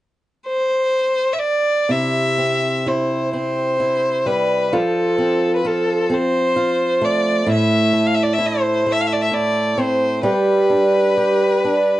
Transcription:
0.47 1.34 C5 medium
1.33 1.40 E5 soft
1.39 1.92 D5 medium
1.89 4.72 C3 soft
1.89 2.85 E4 soft
1.89 2.89 E5 medium
2.38 3.33 C4 soft
2.86 3.79 E4 soft
2.86 3.34 C5 medium
3.33 5.18 C4 soft
3.33 4.28 C5 medium
3.80 4.72 E4 soft
4.26 4.81 G3 soft
4.26 4.74 B4 medium
4.72 7.49 F3 medium
4.72 5.63 F4 soft
4.72 5.56 A4 medium
5.18 6.09 C4 soft
5.56 5.68 B4 soft
5.65 6.55 F4 soft
5.65 6.15 A4 medium
6.10 7.92 C4 soft
6.14 7.06 C5 medium
6.56 7.47 F4 soft
7.01 7.93 A3 soft
7.01 7.50 D5 medium
7.47 10.24 A2 medium
7.47 8.37 E4 soft
7.52 8.08 E5 medium
7.93 8.85 A3 soft
8.07 8.16 F5 medium
8.15 8.24 E5 medium
8.23 8.35 D5 medium
8.33 8.48 E5 medium
8.39 9.30 E4 medium
8.46 8.94 C5 medium
8.86 10.34 A3 soft
8.92 9.02 E5 medium
9.01 9.09 F5 soft
9.07 9.14 E5 medium
9.13 9.23 D5 soft
9.21 9.23 E5 medium
9.21 9.35 E5 soft
9.32 10.24 E4 soft
9.32 9.81 D5 medium
9.78 10.33 C4 soft
9.78 10.25 C5 medium
10.23 12.00 G3 medium
10.23 11.17 G4 soft
10.23 12.00 B4 medium
10.70 11.63 D4 soft
11.17 12.00 G4 soft
11.64 12.00 D4 soft

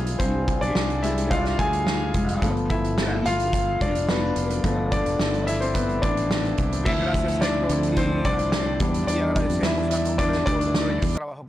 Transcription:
0.00 0.18 B1 medium
0.00 0.63 D4 medium
0.00 1.05 E4 medium
0.00 1.32 F4 medium
0.00 1.60 G#4 medium
0.00 0.61 D5 medium
0.00 1.03 E5 medium
0.00 1.31 F5 medium
0.00 1.59 G#5 medium
0.06 closed hi-hat soft
0.19 0.59 C2 medium
0.19 0.59 C4 medium
0.19 0.58 C5 medium
0.19 kick medium
0.19 closed hi-hat medium
0.48 kick medium
0.48 closed hi-hat soft
0.61 0.74 B1 medium
0.61 1.01 D4 medium
0.61 1.04 D5 medium
0.61 closed hi-hat soft
0.75 1.55 C2 medium
0.75 snare loud
0.90 closed hi-hat soft
1.03 1.40 G3 soft
1.03 1.41 G#3 soft
1.03 1.41 D4 medium
1.03 1.30 E4 medium
1.03 1.32 E5 medium
1.03 closed hi-hat medium
1.18 closed hi-hat soft
1.31 1.57 F4 medium
1.31 1.59 F5 medium
1.31 kick medium
1.31 closed hi-hat medium
1.45 snare soft
1.45 closed hi-hat soft
1.59 2.10 D2 medium
1.59 2.11 G#4 medium
1.59 2.10 G#5 loud
1.59 kick medium
1.59 closed hi-hat medium
1.73 closed hi-hat medium
1.87 snare loud
2.14 2.40 F1 medium
2.14 kick medium
2.14 closed hi-hat medium
2.29 closed hi-hat soft
2.42 3.22 G1 medium
2.42 4.61 F3 soft
2.42 4.61 A3 soft
2.42 4.09 B3 soft
2.42 kick loud
2.42 closed hi-hat medium
2.57 closed hi-hat soft
2.70 3.22 E4 medium
2.70 3.21 E5 medium
2.70 kick medium
2.70 closed hi-hat soft
2.84 closed hi-hat soft
2.98 snare loud
3.25 3.77 G1 medium
3.25 3.78 F4 medium
3.25 3.77 F5 medium
3.25 closed hi-hat medium
3.40 closed hi-hat soft
3.53 kick medium
3.53 closed hi-hat medium
3.81 4.33 F1 medium
3.81 4.08 D4 medium
3.81 4.07 D5 medium
3.81 kick medium
3.81 closed hi-hat medium
3.95 closed hi-hat soft
4.09 4.48 B3 medium
4.09 4.47 B4 medium
4.09 snare loud
4.36 4.62 F1 medium
4.36 closed hi-hat medium
4.50 closed hi-hat soft
4.64 5.03 G1 medium
4.64 5.01 F3 medium
4.64 5.01 A3 soft
4.64 5.02 B3 medium
4.64 kick medium
4.64 closed hi-hat medium
4.92 5.44 D4 medium
4.92 5.44 D5 medium
4.92 kick medium
4.92 closed hi-hat medium
5.06 5.19 F1 medium
5.06 closed hi-hat soft
5.19 5.99 G1 loud
5.19 snare loud
5.34 closed hi-hat soft
5.47 5.61 E4 medium
5.47 5.60 E5 medium
5.47 closed hi-hat medium
5.61 5.75 C4 medium
5.61 5.74 C5 medium
5.61 closed hi-hat soft
5.74 6.55 B3 medium
5.74 6.54 B4 medium
5.74 kick medium
5.74 closed hi-hat medium
5.89 closed hi-hat soft
6.02 6.55 A1 medium
6.02 6.83 D4 medium
6.02 6.88 D5 medium
6.02 kick medium
6.02 closed hi-hat medium
6.17 closed hi-hat soft
6.31 snare loud
6.45 closed hi-hat soft
6.58 6.84 C2 medium
6.58 kick medium
6.58 closed hi-hat medium
6.72 closed hi-hat soft
6.85 7.66 D2 medium
6.85 8.79 D3 medium
6.85 7.66 F3 soft
6.85 8.79 F3 medium
6.85 8.79 A3 medium
6.85 8.79 C4 medium
6.85 7.66 C4 soft
6.85 11.18 E4 medium
6.85 7.39 E4 medium
6.85 7.43 E5 medium
6.85 kick loud
6.85 crash medium
7.14 kick medium
7.14 closed hi-hat medium
7.28 closed hi-hat soft
7.41 7.94 D4 medium
7.41 7.93 D5 medium
7.41 snare medium
7.41 closed hi-hat medium
7.69 8.21 D2 medium
7.69 7.95 F3 soft
7.69 7.95 C4 soft
7.69 7.95 E4 soft
7.69 closed hi-hat medium
7.83 closed hi-hat soft
7.96 8.24 C4 medium
7.96 8.23 C5 medium
7.96 kick medium
7.96 closed hi-hat medium
8.25 8.77 C2 medium
8.25 8.80 D4 medium
8.25 9.05 D5 loud
8.25 kick medium
8.25 closed hi-hat medium
8.39 closed hi-hat soft
8.52 snare loud
8.52 closed hi-hat medium
8.80 9.06 E2 medium
8.80 11.18 G3 medium
8.80 9.60 G3 soft
8.80 9.60 B3 soft
8.80 11.18 D4 medium
8.80 9.08 D4 soft
8.80 kick medium
8.80 closed hi-hat medium
8.94 closed hi-hat soft
9.07 9.47 E2 medium
9.07 9.61 D4 medium
9.07 9.65 D5 medium
9.07 closed hi-hat medium
9.36 kick medium
9.36 closed hi-hat medium
9.49 9.62 F2 medium
9.49 closed hi-hat soft
9.63 10.43 E2 medium
9.63 10.17 E4 medium
9.63 10.15 E5 medium
9.63 snare loud
9.63 closed hi-hat medium
9.77 closed hi-hat soft
9.91 closed hi-hat medium
10.05 closed hi-hat medium
10.18 10.46 D4 medium
10.18 10.44 D5 medium
10.18 kick medium
10.18 closed hi-hat medium
10.33 snare soft
10.33 closed hi-hat soft
10.46 10.99 D2 medium
10.46 11.18 D4 medium
10.46 11.18 D5 loud
10.46 kick medium
10.46 closed hi-hat medium
10.61 closed hi-hat medium
10.74 snare loud
10.74 closed hi-hat medium
11.02 11.18 E2 medium
11.02 kick medium
11.02 open hi-hat medium

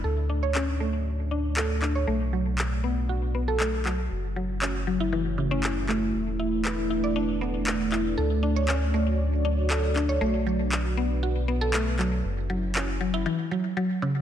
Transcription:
0.00 4.07 D4 medium
0.00 2.03 D5 medium
0.04 2.05 D2 medium
0.04 4.07 A3 medium
0.04 2.06 F#4 medium
0.04 0.16 A4 medium
0.04 2.05 C#5 medium
0.30 0.41 D4 medium
0.43 0.54 C#5 medium
0.55 0.62 C#4 loud
0.55 clap loud
0.80 0.92 A3 medium
1.31 1.38 D4 medium
1.57 1.69 A4 medium
1.57 clap loud
1.82 1.94 D4 medium
1.82 clap medium
1.95 2.06 C#5 loud
2.07 4.08 B1 medium
2.07 2.15 A3 medium
2.07 6.10 F#4 medium
2.07 4.09 B4 medium
2.07 4.09 D5 medium
2.33 2.45 F#3 medium
2.58 clap loud
2.84 2.91 B3 medium
3.09 3.21 F#4 medium
3.35 3.47 B3 medium
3.48 3.59 A4 loud
3.60 3.67 A3 medium
3.60 clap loud
3.85 3.97 F#3 medium
3.85 clap medium
4.11 6.12 F#1 medium
4.11 13.22 A3 medium
4.11 6.12 C#4 medium
4.11 8.14 E4 medium
4.11 6.12 C#5 medium
4.36 4.44 F#3 medium
4.62 4.74 C#4 medium
4.62 clap loud
4.87 4.99 F#3 medium
5.00 5.11 E4 medium
5.13 5.20 E3 loud
5.38 5.50 C#3 medium
5.51 5.62 C#4 loud
5.63 clap loud
5.89 6.01 A3 medium
5.89 clap medium
6.14 8.15 E1 medium
6.14 8.16 D4 medium
6.14 8.16 B4 medium
6.14 12.21 D5 medium
6.40 6.47 E4 medium
6.65 6.77 B4 medium
6.65 clap medium
6.91 7.02 E4 medium
7.04 7.15 D5 medium
7.16 7.23 D4 loud
7.41 7.53 B3 medium
7.67 clap loud
7.92 7.99 E4 medium
7.92 clap medium
8.17 10.19 D2 medium
8.17 12.20 D4 medium
8.17 12.20 F#4 medium
8.17 8.30 A4 medium
8.17 10.19 C#5 medium
8.43 8.55 D4 medium
8.56 8.67 C#5 loud
8.68 8.76 C#4 loud
8.68 clap medium
8.94 9.06 A3 medium
9.45 9.52 D4 medium
9.70 9.82 A4 medium
9.70 clap medium
9.96 10.08 D4 medium
9.96 clap medium
10.09 10.20 C#5 loud
10.21 12.22 B1 medium
10.21 10.28 A3 loud
10.21 12.23 B4 medium
10.47 10.58 F#3 medium
10.72 clap medium
10.97 11.05 B3 medium
11.23 11.35 F#4 medium
11.48 11.60 B3 medium
11.61 11.72 A4 loud
11.74 11.81 A3 loud
11.74 clap medium
11.99 12.11 F#3 medium
11.99 clap medium
12.25 13.26 F#1 medium
12.25 13.25 C#4 medium
12.25 13.25 E4 medium
12.25 13.25 F#4 medium
12.25 13.25 C#5 medium
12.50 12.57 F#3 medium
12.75 12.87 C#4 medium
12.75 clap medium
13.01 13.13 F#3 medium
13.14 13.25 E4 loud
13.26 13.33 E3 loud
13.51 13.63 F#3 medium
13.77 13.89 F#3 medium
14.02 14.15 C#3 loud

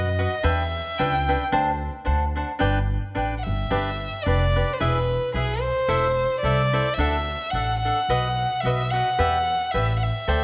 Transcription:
0.00 0.25 F#2 medium
0.00 0.45 D#5 medium
0.18 0.34 F#4 soft
0.18 0.34 B4 soft
0.18 0.35 D#5 soft
0.18 0.34 F#5 soft
0.43 0.79 E2 medium
0.43 0.62 D4 medium
0.43 0.62 B4 medium
0.43 1.00 E5 medium
0.43 0.62 E5 medium
0.43 0.62 G5 medium
0.98 1.34 C#2 medium
0.98 1.17 D4 medium
0.98 1.17 B4 soft
0.98 1.17 E5 soft
0.98 1.40 G5 medium
0.98 1.17 G5 medium
1.29 1.43 D4 soft
1.29 1.43 B4 soft
1.29 1.43 E5 soft
1.29 1.43 G5 soft
1.52 1.87 D2 medium
1.52 1.70 D4 medium
1.52 1.70 C5 medium
1.52 1.70 G5 medium
1.52 1.71 A5 medium
2.05 2.42 D2 medium
2.05 2.23 D4 medium
2.05 2.24 C5 medium
2.05 2.24 F#5 medium
2.05 2.24 A5 medium
2.35 2.50 D4 soft
2.35 2.51 C5 soft
2.35 2.51 F#5 soft
2.35 2.51 A5 soft
2.59 2.96 G1 medium
2.59 2.77 D4 medium
2.59 2.78 B4 medium
2.59 2.78 D5 medium
2.59 2.78 G5 medium
3.15 3.43 A1 medium
3.15 3.33 D4 soft
3.15 3.34 B4 medium
3.15 3.34 D5 medium
3.15 3.34 G5 medium
3.38 3.45 F#5 soft
3.43 3.69 G1 medium
3.43 4.26 E5 medium
3.71 4.07 G1 medium
3.71 3.89 D4 medium
3.71 3.89 G4 medium
3.71 3.90 B4 medium
3.71 3.89 D5 medium
4.24 4.62 F1 medium
4.24 4.44 D4 soft
4.24 4.45 G4 soft
4.24 4.45 B4 soft
4.24 4.75 D5 medium
4.24 4.45 D5 soft
4.56 4.71 D4 soft
4.56 4.71 G4 soft
4.56 4.71 B4 soft
4.56 4.71 D5 soft
4.73 4.80 C5 soft
4.79 5.16 E1 medium
4.79 4.98 E4 medium
4.79 4.98 G#4 medium
4.79 5.34 B4 medium
4.79 4.98 B4 medium
4.79 4.99 E5 medium
5.34 5.69 B1 medium
5.34 5.52 E4 soft
5.34 5.63 G#4 medium
5.34 5.53 G#4 medium
5.34 5.53 B4 medium
5.34 5.53 E5 soft
5.61 6.39 C5 medium
5.88 6.24 E1 medium
5.88 6.06 E4 medium
5.88 6.06 A4 medium
5.88 6.07 C5 medium
5.88 6.07 E5 medium
6.40 6.78 C2 medium
6.40 6.61 E4 medium
6.40 6.95 D5 medium
6.44 6.61 A4 soft
6.44 6.61 C5 medium
6.44 6.62 E5 medium
6.73 6.87 E4 soft
6.73 6.88 A4 soft
6.73 6.88 C5 soft
6.73 6.88 E5 soft
6.94 7.33 D2 medium
6.94 7.52 E5 medium
6.98 7.16 D4 medium
6.98 7.16 A4 medium
6.98 7.17 E5 medium
6.98 7.17 F#5 medium
7.50 7.89 A1 medium
7.50 7.71 D4 soft
7.50 7.78 F#5 medium
7.55 7.72 A4 soft
7.55 7.72 E5 soft
7.55 7.72 F#5 soft
7.79 8.62 F#5 medium
7.85 7.99 D4 soft
7.85 7.99 A4 soft
7.85 8.00 E5 soft
7.85 8.00 F#5 soft
8.08 8.44 B1 medium
8.08 8.27 F#4 medium
8.08 8.27 B4 medium
8.08 8.27 D#5 medium
8.08 8.28 F#5 medium
8.61 8.99 B1 medium
8.61 8.92 E5 medium
8.65 8.82 F#4 soft
8.65 8.83 B4 soft
8.65 8.83 D#5 medium
8.65 8.83 F#5 medium
8.91 9.09 F#4 soft
8.91 9.09 B4 soft
8.91 9.73 F#5 medium
8.95 9.10 D#5 soft
8.95 9.10 F#5 soft
9.19 9.55 E2 medium
9.19 9.37 G4 medium
9.19 9.37 B4 medium
9.19 9.37 D5 medium
9.19 9.37 E5 medium
9.71 10.09 A1 medium
9.71 9.91 G4 soft
9.71 9.92 B4 medium
9.71 9.92 D5 medium
9.71 9.95 E5 medium
9.71 9.92 E5 soft
9.98 10.05 F#5 medium
10.03 10.44 E5 medium
10.28 10.44 D2 medium
10.28 10.44 A4 medium
10.28 10.44 C5 medium
10.28 10.44 D5 medium
10.28 10.44 G5 medium

